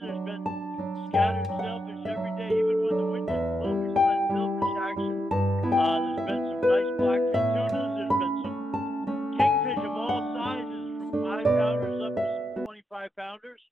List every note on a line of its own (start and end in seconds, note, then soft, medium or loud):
0.00 0.41 F#5 medium
0.08 0.77 F#3 soft
0.08 0.78 D4 soft
0.46 1.13 A5 medium
0.78 1.10 F#3 soft
0.78 1.11 D4 soft
1.13 1.47 F#2 medium
1.13 1.58 G5 medium
1.48 2.15 F#3 soft
1.48 2.16 D4 soft
1.59 2.03 F#5 medium
2.05 2.50 E5 medium
2.16 2.89 F#3 soft
2.16 2.89 D4 soft
2.50 3.25 A4 medium
2.90 3.25 F#3 soft
2.90 3.26 D4 soft
3.28 3.63 E2 medium
3.28 3.94 E5 medium
3.64 4.28 G3 medium
3.64 4.29 E4 medium
3.96 4.60 G5 medium
4.29 4.95 G3 soft
4.29 4.96 E4 soft
4.62 5.27 B5 medium
4.96 5.27 G3 soft
4.96 5.27 E4 medium
5.31 5.62 G2 medium
5.31 5.71 A5 loud
5.63 6.27 B3 medium
5.63 6.28 E4 medium
5.72 6.14 G5 loud
6.17 6.61 E5 medium
6.28 6.98 B3 soft
6.28 6.97 E4 medium
6.63 7.33 B4 medium
6.99 7.32 B3 medium
6.99 7.32 E4 medium
7.34 7.72 A2 medium
7.34 8.08 E5 loud
7.72 8.43 A3 medium
7.72 8.43 C#4 medium
8.10 8.73 B5 loud
8.44 9.06 A3 medium
8.44 9.06 C#4 medium
8.74 9.38 A5 medium
9.07 9.38 A3 medium
9.07 9.38 C#4 medium
9.39 9.75 D3 medium
9.39 10.08 G#5 loud
9.76 10.44 A3 medium
9.76 10.44 D4 medium
10.09 11.45 F#5 loud
10.45 11.12 A3 medium
10.45 11.12 D4 medium
11.13 11.46 A3 soft
11.13 11.46 D4 medium
11.45 11.82 B2 medium
11.45 12.16 D5 medium
11.82 12.55 B3 medium
11.82 12.55 F#4 medium
12.17 12.66 E5 medium
12.56 12.66 B3 soft
12.56 12.66 F#4 soft